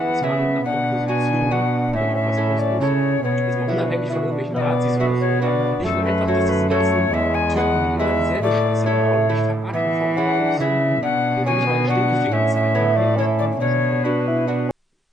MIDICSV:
0, 0, Header, 1, 5, 480
1, 0, Start_track
1, 0, Tempo, 431965
1, 725, Time_signature, 3, 2, 24, 8
1, 16346, End_track
2, 0, Start_track
2, 0, Title_t, "Recorder"
2, 0, Program_c, 0, 74
2, 0, Note_on_c, 0, 78, 74
2, 257, Note_on_c, 0, 76, 76
2, 273, Note_off_c, 0, 78, 0
2, 705, Note_off_c, 0, 76, 0
2, 712, Note_on_c, 0, 78, 87
2, 1186, Note_off_c, 0, 78, 0
2, 1195, Note_on_c, 0, 80, 90
2, 1683, Note_on_c, 0, 78, 88
2, 1700, Note_off_c, 0, 80, 0
2, 2150, Note_off_c, 0, 78, 0
2, 2156, Note_on_c, 0, 76, 90
2, 2385, Note_off_c, 0, 76, 0
2, 2391, Note_on_c, 0, 76, 79
2, 2874, Note_on_c, 0, 74, 73
2, 2891, Note_off_c, 0, 76, 0
2, 3114, Note_off_c, 0, 74, 0
2, 3120, Note_on_c, 0, 73, 68
2, 3588, Note_off_c, 0, 73, 0
2, 3595, Note_on_c, 0, 73, 71
2, 4106, Note_on_c, 0, 71, 52
2, 4122, Note_off_c, 0, 73, 0
2, 4826, Note_off_c, 0, 71, 0
2, 5062, Note_on_c, 0, 75, 82
2, 5117, Note_on_c, 0, 74, 89
2, 5129, Note_off_c, 0, 75, 0
2, 5507, Note_off_c, 0, 74, 0
2, 5547, Note_on_c, 0, 76, 86
2, 5614, Note_off_c, 0, 76, 0
2, 5778, Note_on_c, 0, 73, 80
2, 6012, Note_off_c, 0, 73, 0
2, 6027, Note_on_c, 0, 74, 86
2, 6484, Note_off_c, 0, 74, 0
2, 6491, Note_on_c, 0, 69, 93
2, 6708, Note_off_c, 0, 69, 0
2, 6715, Note_on_c, 0, 71, 77
2, 6957, Note_off_c, 0, 71, 0
2, 6963, Note_on_c, 0, 73, 84
2, 7206, Note_on_c, 0, 71, 84
2, 7223, Note_off_c, 0, 73, 0
2, 7433, Note_off_c, 0, 71, 0
2, 7439, Note_on_c, 0, 73, 98
2, 7924, Note_on_c, 0, 76, 114
2, 7941, Note_off_c, 0, 73, 0
2, 8158, Note_on_c, 0, 80, 108
2, 8174, Note_off_c, 0, 76, 0
2, 8388, Note_off_c, 0, 80, 0
2, 8394, Note_on_c, 0, 78, 102
2, 8858, Note_off_c, 0, 78, 0
2, 8864, Note_on_c, 0, 76, 99
2, 9345, Note_off_c, 0, 76, 0
2, 9362, Note_on_c, 0, 74, 103
2, 9839, Note_on_c, 0, 73, 78
2, 9856, Note_off_c, 0, 74, 0
2, 10566, Note_off_c, 0, 73, 0
2, 10820, Note_on_c, 0, 76, 93
2, 11290, Note_on_c, 0, 78, 88
2, 11307, Note_off_c, 0, 76, 0
2, 11764, Note_off_c, 0, 78, 0
2, 11770, Note_on_c, 0, 76, 91
2, 12240, Note_off_c, 0, 76, 0
2, 12258, Note_on_c, 0, 78, 95
2, 12722, Note_off_c, 0, 78, 0
2, 12732, Note_on_c, 0, 80, 94
2, 13198, Note_off_c, 0, 80, 0
2, 13203, Note_on_c, 0, 78, 101
2, 13697, Note_on_c, 0, 76, 106
2, 13714, Note_off_c, 0, 78, 0
2, 13927, Note_off_c, 0, 76, 0
2, 13937, Note_on_c, 0, 76, 91
2, 14406, Note_on_c, 0, 74, 82
2, 14423, Note_off_c, 0, 76, 0
2, 14640, Note_off_c, 0, 74, 0
2, 14652, Note_on_c, 0, 73, 93
2, 14719, Note_off_c, 0, 73, 0
2, 14873, Note_on_c, 0, 74, 91
2, 14939, Note_off_c, 0, 74, 0
2, 15109, Note_on_c, 0, 73, 91
2, 15596, Note_on_c, 0, 71, 68
2, 15613, Note_off_c, 0, 73, 0
2, 16328, Note_off_c, 0, 71, 0
2, 16346, End_track
3, 0, Start_track
3, 0, Title_t, "Lute"
3, 0, Program_c, 1, 24
3, 0, Note_on_c, 1, 52, 41
3, 0, Note_on_c, 1, 59, 42
3, 0, Note_on_c, 1, 64, 43
3, 0, Note_on_c, 1, 68, 41
3, 202, Note_off_c, 1, 52, 0
3, 211, Note_off_c, 1, 59, 0
3, 211, Note_off_c, 1, 64, 0
3, 214, Note_off_c, 1, 68, 0
3, 253, Note_on_c, 1, 49, 48
3, 261, Note_on_c, 1, 64, 42
3, 262, Note_on_c, 1, 59, 45
3, 262, Note_on_c, 1, 68, 50
3, 684, Note_off_c, 1, 49, 0
3, 686, Note_off_c, 1, 59, 0
3, 687, Note_off_c, 1, 68, 0
3, 688, Note_off_c, 1, 64, 0
3, 730, Note_on_c, 1, 47, 47
3, 1202, Note_on_c, 1, 59, 46
3, 1206, Note_on_c, 1, 62, 44
3, 1212, Note_on_c, 1, 66, 53
3, 1633, Note_off_c, 1, 59, 0
3, 1635, Note_off_c, 1, 62, 0
3, 1638, Note_off_c, 1, 66, 0
3, 1678, Note_on_c, 1, 59, 50
3, 1680, Note_on_c, 1, 62, 51
3, 1683, Note_on_c, 1, 66, 53
3, 2107, Note_off_c, 1, 62, 0
3, 2109, Note_off_c, 1, 59, 0
3, 2110, Note_off_c, 1, 47, 0
3, 2111, Note_off_c, 1, 66, 0
3, 2147, Note_on_c, 1, 45, 52
3, 2633, Note_on_c, 1, 61, 45
3, 2639, Note_on_c, 1, 64, 46
3, 2646, Note_on_c, 1, 69, 50
3, 3066, Note_off_c, 1, 45, 0
3, 3070, Note_off_c, 1, 61, 0
3, 3073, Note_off_c, 1, 64, 0
3, 3076, Note_off_c, 1, 69, 0
3, 3121, Note_on_c, 1, 61, 42
3, 3127, Note_on_c, 1, 49, 49
3, 3129, Note_on_c, 1, 64, 41
3, 3135, Note_on_c, 1, 69, 45
3, 3560, Note_off_c, 1, 61, 0
3, 3562, Note_off_c, 1, 64, 0
3, 3563, Note_off_c, 1, 49, 0
3, 3567, Note_off_c, 1, 69, 0
3, 3606, Note_on_c, 1, 47, 42
3, 4092, Note_on_c, 1, 59, 36
3, 4097, Note_on_c, 1, 62, 38
3, 4105, Note_on_c, 1, 66, 38
3, 4532, Note_off_c, 1, 59, 0
3, 4533, Note_off_c, 1, 62, 0
3, 4538, Note_off_c, 1, 66, 0
3, 4573, Note_on_c, 1, 59, 38
3, 4579, Note_on_c, 1, 62, 40
3, 4584, Note_on_c, 1, 66, 41
3, 4793, Note_off_c, 1, 47, 0
3, 5013, Note_off_c, 1, 59, 0
3, 5017, Note_off_c, 1, 62, 0
3, 5018, Note_off_c, 1, 66, 0
3, 5069, Note_on_c, 1, 47, 52
3, 5551, Note_on_c, 1, 59, 44
3, 5555, Note_on_c, 1, 62, 43
3, 5561, Note_on_c, 1, 66, 49
3, 5979, Note_off_c, 1, 59, 0
3, 5980, Note_off_c, 1, 62, 0
3, 5983, Note_off_c, 1, 66, 0
3, 6019, Note_on_c, 1, 59, 50
3, 6025, Note_on_c, 1, 62, 50
3, 6028, Note_on_c, 1, 66, 50
3, 6452, Note_off_c, 1, 59, 0
3, 6453, Note_off_c, 1, 62, 0
3, 6455, Note_off_c, 1, 47, 0
3, 6455, Note_off_c, 1, 66, 0
3, 6481, Note_on_c, 1, 42, 56
3, 6975, Note_on_c, 1, 57, 48
3, 6980, Note_on_c, 1, 66, 53
3, 6984, Note_on_c, 1, 69, 56
3, 7406, Note_off_c, 1, 57, 0
3, 7409, Note_off_c, 1, 66, 0
3, 7409, Note_off_c, 1, 69, 0
3, 7450, Note_on_c, 1, 57, 54
3, 7456, Note_on_c, 1, 66, 55
3, 7459, Note_on_c, 1, 69, 59
3, 7875, Note_off_c, 1, 42, 0
3, 7883, Note_off_c, 1, 57, 0
3, 7885, Note_off_c, 1, 66, 0
3, 7887, Note_off_c, 1, 69, 0
3, 7934, Note_on_c, 1, 40, 59
3, 8402, Note_on_c, 1, 56, 52
3, 8409, Note_on_c, 1, 68, 58
3, 8414, Note_on_c, 1, 71, 58
3, 8838, Note_off_c, 1, 56, 0
3, 8839, Note_off_c, 1, 68, 0
3, 8843, Note_off_c, 1, 71, 0
3, 8883, Note_on_c, 1, 56, 57
3, 8889, Note_on_c, 1, 68, 56
3, 8896, Note_on_c, 1, 71, 59
3, 9320, Note_off_c, 1, 56, 0
3, 9322, Note_off_c, 1, 68, 0
3, 9323, Note_off_c, 1, 40, 0
3, 9326, Note_off_c, 1, 71, 0
3, 9368, Note_on_c, 1, 45, 55
3, 9844, Note_on_c, 1, 57, 44
3, 9848, Note_on_c, 1, 64, 51
3, 9858, Note_on_c, 1, 69, 48
3, 10283, Note_off_c, 1, 57, 0
3, 10283, Note_off_c, 1, 64, 0
3, 10290, Note_off_c, 1, 69, 0
3, 10326, Note_on_c, 1, 57, 48
3, 10328, Note_on_c, 1, 64, 45
3, 10330, Note_on_c, 1, 69, 50
3, 10545, Note_off_c, 1, 45, 0
3, 10764, Note_off_c, 1, 64, 0
3, 10765, Note_off_c, 1, 57, 0
3, 10767, Note_off_c, 1, 69, 0
3, 10818, Note_on_c, 1, 52, 51
3, 11302, Note_on_c, 1, 59, 46
3, 11310, Note_on_c, 1, 64, 48
3, 11312, Note_on_c, 1, 68, 55
3, 11730, Note_off_c, 1, 52, 0
3, 11734, Note_off_c, 1, 59, 0
3, 11734, Note_off_c, 1, 68, 0
3, 11735, Note_off_c, 1, 64, 0
3, 11783, Note_on_c, 1, 49, 57
3, 11786, Note_on_c, 1, 59, 50
3, 11788, Note_on_c, 1, 64, 47
3, 11794, Note_on_c, 1, 68, 56
3, 12210, Note_off_c, 1, 59, 0
3, 12212, Note_off_c, 1, 49, 0
3, 12214, Note_off_c, 1, 64, 0
3, 12215, Note_off_c, 1, 68, 0
3, 12254, Note_on_c, 1, 47, 55
3, 12738, Note_on_c, 1, 59, 52
3, 12745, Note_on_c, 1, 62, 50
3, 12751, Note_on_c, 1, 66, 57
3, 13166, Note_off_c, 1, 59, 0
3, 13170, Note_off_c, 1, 62, 0
3, 13171, Note_off_c, 1, 66, 0
3, 13214, Note_on_c, 1, 59, 51
3, 13220, Note_on_c, 1, 62, 52
3, 13226, Note_on_c, 1, 66, 59
3, 13638, Note_off_c, 1, 47, 0
3, 13640, Note_off_c, 1, 59, 0
3, 13644, Note_off_c, 1, 62, 0
3, 13645, Note_off_c, 1, 66, 0
3, 13685, Note_on_c, 1, 45, 58
3, 14165, Note_on_c, 1, 61, 57
3, 14168, Note_on_c, 1, 64, 51
3, 14174, Note_on_c, 1, 69, 60
3, 14595, Note_off_c, 1, 61, 0
3, 14595, Note_off_c, 1, 64, 0
3, 14597, Note_off_c, 1, 69, 0
3, 14648, Note_on_c, 1, 61, 51
3, 14653, Note_on_c, 1, 64, 51
3, 14653, Note_on_c, 1, 69, 58
3, 15075, Note_off_c, 1, 45, 0
3, 15079, Note_off_c, 1, 61, 0
3, 15081, Note_off_c, 1, 64, 0
3, 15082, Note_off_c, 1, 69, 0
3, 15128, Note_on_c, 1, 47, 52
3, 15610, Note_on_c, 1, 59, 47
3, 15617, Note_on_c, 1, 62, 46
3, 15621, Note_on_c, 1, 66, 49
3, 16048, Note_off_c, 1, 59, 0
3, 16051, Note_off_c, 1, 62, 0
3, 16054, Note_off_c, 1, 66, 0
3, 16084, Note_on_c, 1, 59, 43
3, 16092, Note_on_c, 1, 62, 45
3, 16096, Note_on_c, 1, 66, 51
3, 16310, Note_off_c, 1, 47, 0
3, 16346, Note_off_c, 1, 59, 0
3, 16346, Note_off_c, 1, 62, 0
3, 16346, Note_off_c, 1, 66, 0
3, 16346, End_track
4, 0, Start_track
4, 0, Title_t, "Bassoon"
4, 0, Program_c, 2, 70
4, 11, Note_on_c, 2, 59, 57
4, 726, Note_off_c, 2, 59, 0
4, 737, Note_on_c, 2, 62, 59
4, 1664, Note_off_c, 2, 62, 0
4, 1674, Note_on_c, 2, 62, 52
4, 2170, Note_on_c, 2, 61, 62
4, 2187, Note_off_c, 2, 62, 0
4, 3603, Note_on_c, 2, 59, 47
4, 3620, Note_off_c, 2, 61, 0
4, 4040, Note_off_c, 2, 59, 0
4, 4086, Note_on_c, 2, 64, 57
4, 4325, Note_on_c, 2, 62, 49
4, 4342, Note_off_c, 2, 64, 0
4, 4547, Note_off_c, 2, 62, 0
4, 4554, Note_on_c, 2, 64, 51
4, 4797, Note_on_c, 2, 62, 50
4, 4813, Note_off_c, 2, 64, 0
4, 5040, Note_off_c, 2, 62, 0
4, 5047, Note_on_c, 2, 59, 67
4, 5967, Note_off_c, 2, 59, 0
4, 6006, Note_on_c, 2, 59, 53
4, 6479, Note_off_c, 2, 59, 0
4, 6490, Note_on_c, 2, 57, 67
4, 7427, Note_off_c, 2, 57, 0
4, 7442, Note_on_c, 2, 57, 64
4, 7918, Note_on_c, 2, 56, 73
4, 7935, Note_off_c, 2, 57, 0
4, 8702, Note_off_c, 2, 56, 0
4, 8891, Note_on_c, 2, 56, 65
4, 9358, Note_off_c, 2, 56, 0
4, 9368, Note_on_c, 2, 57, 66
4, 9829, Note_off_c, 2, 57, 0
4, 9835, Note_on_c, 2, 57, 55
4, 10550, Note_off_c, 2, 57, 0
4, 10813, Note_on_c, 2, 59, 58
4, 11299, Note_on_c, 2, 61, 60
4, 11316, Note_off_c, 2, 59, 0
4, 11540, Note_on_c, 2, 62, 71
4, 11557, Note_off_c, 2, 61, 0
4, 11774, Note_on_c, 2, 64, 58
4, 11790, Note_off_c, 2, 62, 0
4, 12243, Note_off_c, 2, 64, 0
4, 12250, Note_on_c, 2, 62, 64
4, 12724, Note_on_c, 2, 61, 71
4, 12741, Note_off_c, 2, 62, 0
4, 12959, Note_off_c, 2, 61, 0
4, 12966, Note_on_c, 2, 59, 69
4, 13206, Note_on_c, 2, 62, 60
4, 13222, Note_off_c, 2, 59, 0
4, 13693, Note_on_c, 2, 61, 69
4, 13710, Note_off_c, 2, 62, 0
4, 14168, Note_on_c, 2, 59, 68
4, 14185, Note_off_c, 2, 61, 0
4, 14391, Note_on_c, 2, 57, 80
4, 14407, Note_off_c, 2, 59, 0
4, 14621, Note_on_c, 2, 61, 63
4, 14638, Note_off_c, 2, 57, 0
4, 15111, Note_on_c, 2, 62, 58
4, 15128, Note_off_c, 2, 61, 0
4, 15551, Note_off_c, 2, 62, 0
4, 15606, Note_on_c, 2, 62, 64
4, 15830, Note_off_c, 2, 62, 0
4, 15864, Note_on_c, 2, 64, 70
4, 16076, Note_off_c, 2, 64, 0
4, 16083, Note_on_c, 2, 62, 61
4, 16315, Note_off_c, 2, 62, 0
4, 16346, End_track
5, 0, Start_track
5, 0, Title_t, "Cello"
5, 0, Program_c, 3, 42
5, 0, Note_on_c, 3, 52, 50
5, 235, Note_on_c, 3, 49, 51
5, 251, Note_off_c, 3, 52, 0
5, 708, Note_off_c, 3, 49, 0
5, 715, Note_on_c, 3, 47, 66
5, 2150, Note_on_c, 3, 45, 65
5, 2166, Note_off_c, 3, 47, 0
5, 3112, Note_on_c, 3, 49, 57
5, 3129, Note_off_c, 3, 45, 0
5, 3596, Note_off_c, 3, 49, 0
5, 3603, Note_on_c, 3, 47, 52
5, 4811, Note_off_c, 3, 47, 0
5, 5057, Note_on_c, 3, 47, 65
5, 6449, Note_off_c, 3, 47, 0
5, 6482, Note_on_c, 3, 42, 68
5, 7891, Note_off_c, 3, 42, 0
5, 7909, Note_on_c, 3, 40, 70
5, 9326, Note_off_c, 3, 40, 0
5, 9353, Note_on_c, 3, 45, 69
5, 10557, Note_off_c, 3, 45, 0
5, 10799, Note_on_c, 3, 52, 62
5, 11771, Note_on_c, 3, 49, 62
5, 11787, Note_off_c, 3, 52, 0
5, 12241, Note_off_c, 3, 49, 0
5, 12248, Note_on_c, 3, 47, 74
5, 13651, Note_off_c, 3, 47, 0
5, 13674, Note_on_c, 3, 45, 73
5, 15085, Note_off_c, 3, 45, 0
5, 15108, Note_on_c, 3, 47, 67
5, 16320, Note_off_c, 3, 47, 0
5, 16346, End_track
0, 0, End_of_file